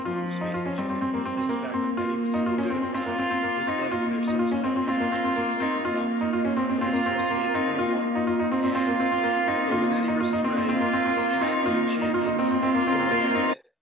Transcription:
<<
  \new Staff \with { instrumentName = "Cello" } { \time 4/4 \key c \phrygian \tempo 4 = 124 f4. g8 c'4. bes8 | bes4. c'8 f'4. ees'8 | bes4. c'8 f'4. ees'8 | bes4. c'8 f'4. ees'8 |
bes4. c'8 f'4. ees'8 | bes4. c'8 f'4. ees'8 | bes4. c'8 f'4. ees'8 | }
  \new Staff \with { instrumentName = "Upright piano" } { \time 4/4 \key c \phrygian f'8 r16 ees'16 f'16 des'16 c'16 c'16 c'16 bes16 c'16 c'16 bes8 c'8 | f'8 r16 ees'16 f'16 des'16 c'16 c'16 c'16 bes16 c'16 c'16 bes8 c'8 | f'8 r16 ees'16 f'16 des'16 c'16 c'16 c'16 bes16 c'16 c'16 bes8 c'8 | f'8 r16 ees'16 f'16 des'16 c'16 c'16 c'16 bes16 c'16 c'16 bes8 c'8 |
f'8 r16 ees'16 f'16 ees'16 c'16 c'16 c'16 bes16 c'16 c'16 bes8 c'8 | f'8 r16 ees'16 f'16 ees'16 c'16 c'16 c'16 bes16 c'16 c'16 bes8 c'8 | f'8 r16 ees'16 f'16 ees'16 c'16 c'16 c'16 bes16 c'16 c'16 bes8 c'8 | }
>>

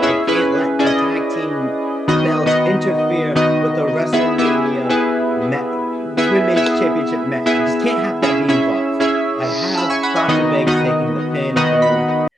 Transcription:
\new Staff \with { instrumentName = "Synth keys" } { \time 4/4 \key e \major \tempo 4 = 117 << { b'16 r2. r8. | r1 | r1 | r1 |
r2. <b'' e'''>16 <gis'' cis'''>16 <fis'' b''>16 <dis'' gis''>16~ | <dis'' gis''>16 r2 r16 fis''8 b''4 | } \\ { <cis' e' gis' e''>8 <cis' e' gis' b'>8. r16 <cis' e' gis' d'' dis''>4. r4 | <dis b dis' fis' dis''>8 r16 <dis b dis' fis' dis''>4~ <dis b dis' fis' dis''>16 r8 <dis b dis' fis' dis''>4~ <dis b dis' fis' dis''>16 r16 | <b e' gis' e''>8 <b e' g' gis' e''>8. r16 <b e' gis' b'>4. r4 | <b e' gis' e''>8 r16 <b e' gis' e''>4~ <b e' gis' e''>16 r8 <b e' gis' e''>4~ <b e' gis' e''>16 r16 |
<cis' e' gis' e''>8 <cis' e' gis' e''>8. r16 <cis' e' gis' e''>4. r4 | <dis b dis' fis' dis''>8 r16 <dis b dis' fis' dis''>4~ <dis b dis' fis' dis''>16 r8 <dis b dis' fis' dis''>4~ <dis b dis' fis' dis''>16 r16 | } >> }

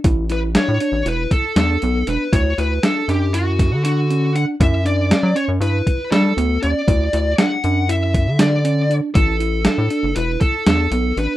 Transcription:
<<
  \new Staff \with { instrumentName = "Lead electric guitar" } { \time 9/8 \key d \major \tempo 4. = 79 r8 b'8 cis''4 b'8 a'8 a'4 b'8 | cis''8 b'8 a'8 g'8 fis'4 fis'4 fis''8 | e''8 d''4 cis''8 b'4 a'4 d''8~ | d''4 fis''4 e''4 d''4 r8 |
a'2 b'8 a'8 a'4 b'8 | }
  \new Staff \with { instrumentName = "Tine electric piano" } { \time 9/8 \key d \major e'8 e'8 d'8 d'8 e'4 d'8 b8 d'8 | e'8 e'8 d'8 d'8 e'4 d'8 cis'8 d'8 | e'8 d'8 cis'8 cis'8 e'4 d'8 b8 cis'8 | e'8 e'8 d'8 d'8 e'4 d'8 cis'8 d'8 |
e'8 e'8 d'8 d'8 e'4 d'8 b8 d'8 | }
  \new Staff \with { instrumentName = "Analog synth bass" } { \clef bass \time 9/8 \key d \major a,,4~ a,,16 a,16 r16 a,,16 e,,8 r8 e,8 b,,8 e,,16 r16 | d,8 d,8 r8 fis,4~ fis,16 d4.~ d16 | fis,4~ fis,16 fis16 r16 fis,16 g,8 r8 g8 d,8 ees,16 r16 | d,8 d,8 r8 fis,4~ fis,16 d4.~ d16 |
a,,4~ a,,16 a,16 r16 fis,,16 e,,8 r8 e,8 b,,8 a,,16 r16 | }
  \new DrumStaff \with { instrumentName = "Drums" } \drummode { \time 9/8 <hh bd>8 hh8 <hh sn>8 hh8 hh8 <hh bd>8 <hh sn>8 hh8 hh8 | <hh bd>8 hh8 <hh sn>8 hh8 hh8 <hh bd sn>8 hh8 hh8 hh8 | <hh bd>8 hh8 <hh sn>8 hh8 hh8 <hh bd>8 <hh sn>8 hh8 hh8 | <hh bd>8 hh8 <hh sn>8 hh8 hh8 <hh bd>8 <hh sn>8 hh8 hh8 |
<hh bd>8 hh8 <hh sn>8 hh8 hh8 <hh bd>8 <hh sn>8 hh8 hh8 | }
>>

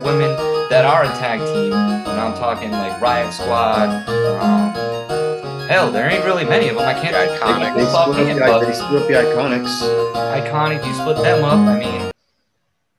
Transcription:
<<
  \new Staff \with { instrumentName = "Harpsichord" } { \time 6/8 \key dis \phrygian \tempo 4. = 59 << { dis''8 ais''4 b''4. | fis''8. ais''16 gis''16 fis''16 aes''16 ais''16 fis''16 f''16 ees''16 cis''16 | d''16 dis''16 eis''16 fis''16 gis''16 ais''16 fis''8. gis''16 fis''16 eis''16 | \key ees \minor ees''4 f''8 ees''8 des''8 ces''8 |
bes'8 f''4 ges''4. | f''8. aes''16 ges''16 f''16 ges''16 aes''16 ges''16 ees''16 c''16 bes'16 | } \\ { cis'16 dis'16 g'16 gis'16 ais'16 b'16 gis'8. ais'16 gis'16 fis'16 | dis'4 eis'8 ees'8 cis'8 ces'8 | ais8 eis'4 fis'4. | ges'8. bes'16 aes'16 ges'16 aes'16 bes'16 aes'16 f'16 ees'16 des'16 |
d'16 ees'16 f'16 ges'16 aes'16 bes'16 ges'8. aes'16 ges'16 f'16 | des'4. ees'4. | } >> }
  \new Staff \with { instrumentName = "Harpsichord" } { \clef bass \time 6/8 \key dis \phrygian dis8 dis8 cis8 b,8 dis8 gis,8 | fis,4. f,8 fis,8 aes,8 | ais,8 gis,8 ais,8 dis8 cis8 b,8 | \key ees \minor ees8 bes,8 des8 ees8 ces8 des8 |
d8 bes,8 f8 ees8 ces8 bes,8 | bes,4 c8 bes,8 aes,8 ges,8 | }
>>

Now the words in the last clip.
women that are a tag team, and I'm talking like Riot Squad, um, hell, there ain't really many of them. I can't. The iconic. They, split up the, they split up the iconics iconic. You split them up. I mean,